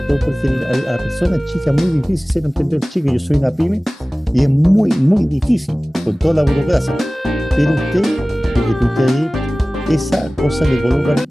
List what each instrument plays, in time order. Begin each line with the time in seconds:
Already playing: alto saxophone C5
0.09 analog synth bass F1, kick, closed hi-hat
0.21 analog synth bass A#1, alto saxophone C5, kick, closed hi-hat
0.47 analog synth bass A#1, kick, closed hi-hat
0.61 closed hi-hat
0.73 snare, clap, tambourine
0.99 analog synth bass G#1, closed hi-hat
1.14 closed hi-hat
1.25 analog synth bass G#1, alto saxophone A#4, kick, closed hi-hat
1.40 closed hi-hat
1.51 analog synth bass A#1, closed hi-hat
1.66 closed hi-hat
1.77 analog synth bass C2, snare, clap, tambourine
2.04 analog synth bass F1, closed hi-hat
2.18 closed hi-hat
2.30 kick, closed hi-hat
2.44 closed hi-hat
2.56 analog synth bass F2, kick, closed hi-hat
2.71 closed hi-hat
2.82 snare, clap, tambourine
3.08 analog synth bass F2, closed hi-hat
3.23 closed hi-hat
3.34 analog synth bass D#2, kick, closed hi-hat
3.48 closed hi-hat
3.60 analog synth bass F2, closed hi-hat
3.75 closed hi-hat
3.87 snare, clap, tambourine
4.00 analog synth bass C2
4.12 analog synth bass D#2, closed hi-hat
4.26 analog synth bass A#1, kick, closed hi-hat
4.38 analog synth bass D#2, kick, closed hi-hat
4.65 analog synth bass D#2, kick, closed hi-hat
4.79 closed hi-hat
4.90 snare, clap, tambourine
5.16 analog synth bass D2, closed hi-hat
5.31 closed hi-hat
5.42 analog synth bass D2, kick, closed hi-hat
5.57 closed hi-hat
5.69 analog synth bass D#2, closed hi-hat
5.83 closed hi-hat
5.95 analog synth bass F2, snare, clap, tambourine
6.21 analog synth bass G1, alto saxophone A#4, kick, closed hi-hat
6.35 closed hi-hat
6.46 analog synth bass C2, clean electric guitar A#3 D#4 G4 D5, analog polysynth A#3 D4 D#4 G4, kick, closed hi-hat
6.61 muted clean electric guitar stroke, closed hi-hat
6.73 analog synth bass C2, muted clean electric guitar stroke, kick, closed hi-hat
6.87 analog polysynth A#3 D4 D#4 G4, clean electric guitar A#3 D#4 G4 D5, closed hi-hat
6.99 alto saxophone C5, muted clean electric guitar stroke, snare, clap, tambourine
7.14 muted clean electric guitar stroke
7.25 analog synth bass A#1, analog polysynth A#3 D4 D#4 G4, clean electric guitar A#3 D#4 G4 D5, closed hi-hat
7.40 muted clean electric guitar stroke, closed hi-hat
7.51 analog synth bass C2, alto saxophone C5, muted clean electric guitar stroke, kick, closed hi-hat
7.66 analog polysynth A#3 D4 D#4 F4, muted clean electric guitar stroke
7.77 analog synth bass A#1, analog polysynth A#3 D4 D#4 G4, clean electric guitar A#3 D#4 G4 D5, closed hi-hat
7.92 muted clean electric guitar stroke, closed hi-hat
7.98 alto saxophone A4
8.03 clean electric guitar A#3 D#4 G4 D5, alto saxophone A#4, snare, clap, tambourine
8.18 analog synth bass G1, muted clean electric guitar stroke, closed hi-hat
8.29 analog synth bass G1, muted clean electric guitar stroke, closed hi-hat
8.43 analog synth bass F1, clean electric guitar A#3 D#4 G4 D5, kick, closed hi-hat
8.55 analog synth bass A#1, clean electric guitar G#3 D4 G4 C5, analog polysynth G#3 C4 D4 G4, alto saxophone G4, kick, closed hi-hat
8.70 muted clean electric guitar stroke
8.81 analog synth bass A#1, muted clean electric guitar stroke, kick, closed hi-hat
8.96 analog polysynth G#3 C4 D4 F4, clean electric guitar G#3 D4 G4 D5, closed hi-hat
9.07 alto saxophone F4, muted clean electric guitar stroke, snare, clap, tambourine
9.22 muted clean electric guitar stroke, closed hi-hat
9.33 analog synth bass G#1, clean electric guitar G#3 D4 G4 D5, analog polysynth G#3 C4 D4 G4, alto saxophone G4, closed hi-hat
9.48 muted clean electric guitar stroke, closed hi-hat
9.59 analog synth bass G#1, muted clean electric guitar stroke, kick, closed hi-hat
9.74 analog polysynth G#3 C4 D4 G4, clean electric guitar G#3 D4 G4 C5, closed hi-hat
9.86 analog synth bass A#1, analog polysynth G#3 C4 D4 G4, muted clean electric guitar stroke, closed hi-hat
10.00 muted clean electric guitar stroke, closed hi-hat
10.12 analog synth bass C2, muted clean electric guitar stroke, snare, clap, tambourine
10.26 muted clean electric guitar stroke
10.38 analog synth bass F1, analog polysynth A#3 C4 D#4 G4, alto saxophone A#4, closed hi-hat
10.52 muted clean electric guitar stroke, closed hi-hat
10.64 clean electric guitar A#3 D#4 F4 C5, kick, closed hi-hat
10.79 muted clean electric guitar stroke, closed hi-hat
10.90 analog synth bass F2, muted clean electric guitar stroke, kick, closed hi-hat
11.05 analog polysynth A#3 C4 D#4 G4, clean electric guitar A#3 D#4 F4 C5, closed hi-hat
11.16 alto saxophone C5, muted clean electric guitar stroke, snare, clap, tambourine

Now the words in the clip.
todo, porque a la persona chica es muy difícil ser emprendedor chico. Yo soy una pyme y es muy, muy difícil con toda la burocracia. Pero usted, tú que estuviste ahí, esa cosa le colocan,